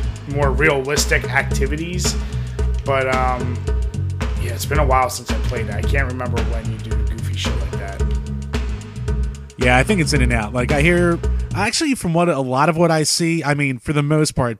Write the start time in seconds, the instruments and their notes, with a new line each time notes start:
0.03 double bass G#1, closed hi-hat
0.16 closed hi-hat
0.30 double bass B1, closed hi-hat
0.42 double bass C#2, kick, closed hi-hat, cowbell
0.58 closed hi-hat
0.70 closed hi-hat
0.85 closed hi-hat
0.97 kick, snare, clap, closed hi-hat, cowbell
1.12 double bass B1, closed hi-hat
1.24 double bass B1, closed hi-hat, cowbell
1.39 double bass C2, closed hi-hat
1.51 double bass C#2, kick, closed hi-hat, cowbell
1.66 closed hi-hat
1.78 closed hi-hat
1.93 double bass C#2, closed hi-hat
2.05 double bass C#2, kick, snare, clap, closed hi-hat, cowbell
2.20 closed hi-hat
2.32 double bass B1, closed hi-hat
2.47 closed hi-hat
2.59 double bass B1, kick, closed hi-hat, cowbell
2.74 closed hi-hat
2.86 double bass G#1, closed hi-hat
3.01 closed hi-hat
3.13 double bass C#2, kick, snare, clap, closed hi-hat, cowbell
3.28 closed hi-hat
3.40 double bass F#1, closed hi-hat, cowbell
3.55 closed hi-hat
3.67 kick, closed hi-hat, cowbell
3.82 closed hi-hat
3.94 double bass F#1, closed hi-hat
4.10 closed hi-hat
4.21 kick, snare, clap, closed hi-hat, cowbell
4.37 double bass F#1, closed hi-hat
4.49 closed hi-hat
4.63 double bass E1, closed hi-hat
4.75 double bass F#1, kick, closed hi-hat, cowbell
4.91 closed hi-hat
5.02 closed hi-hat
5.18 closed hi-hat
5.29 kick, snare, clap, closed hi-hat, cowbell
5.45 double bass A1, closed hi-hat
5.56 double bass E1, closed hi-hat, cowbell
5.72 double bass F1, closed hi-hat
5.83 double bass F#1, kick, closed hi-hat, cowbell
5.98 closed hi-hat
6.10 closed hi-hat
6.26 double bass F#1, closed hi-hat
6.37 double bass F#1, kick, snare, clap, closed hi-hat, cowbell
6.53 closed hi-hat
6.65 double bass A1, closed hi-hat
6.79 closed hi-hat
6.91 double bass F#1, kick, closed hi-hat, cowbell
7.07 closed hi-hat
7.18 double bass F#1, closed hi-hat
7.33 closed hi-hat
7.45 double bass E1, kick, snare, clap, closed hi-hat, cowbell
7.61 closed hi-hat
7.73 double bass C2, closed hi-hat, cowbell
7.88 closed hi-hat
8.00 double bass C#2, kick, closed hi-hat, cowbell
8.15 closed hi-hat
8.26 double bass C#2, closed hi-hat
8.42 closed hi-hat
8.54 kick, snare, clap, closed hi-hat, cowbell
8.69 double bass G#1, closed hi-hat
8.81 closed hi-hat
8.96 double bass B1, closed hi-hat
9.08 double bass C#2, kick, closed hi-hat, cowbell
9.23 closed hi-hat
9.35 closed hi-hat
9.50 closed hi-hat
9.61 kick, snare, clap, closed hi-hat, cowbell
9.77 double bass B1, closed hi-hat
9.89 double bass B1, closed hi-hat, cowbell
10.04 double bass C2, closed hi-hat
10.16 double bass C#2, kick, closed hi-hat, cowbell
10.31 closed hi-hat
10.42 closed hi-hat
10.58 double bass C#2, closed hi-hat
10.70 double bass C#2, kick, snare, clap, closed hi-hat, cowbell
10.85 closed hi-hat
10.97 double bass B1, closed hi-hat
11.12 closed hi-hat
11.23 double bass B1, kick, closed hi-hat, cowbell
11.40 closed hi-hat
11.51 double bass G#1, closed hi-hat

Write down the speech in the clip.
more realistic activities. But um, yeah, it's been a while since I played it. I can't remember when you do goofy shit like that. Yeah, I think it's in and out. Like I hear Actually, from what a lot of what I see, I mean, for the most part,